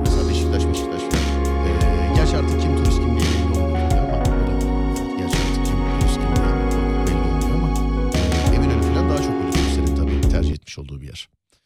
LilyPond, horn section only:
\new Staff \with { instrumentName = "Horn section" } { \time 6/8 \key ees \minor \tempo 4. = 57 <des f bes f'>2.~ | <des f bes f'>2~ <des f bes f'>8 r8 | r4. <ees aes des' aes'>4.~ | <ees aes des' aes'>2~ <ees aes des' aes'>8 r8 |
<des ges bes ges'>2~ <des ges bes ges'>8 r8 | }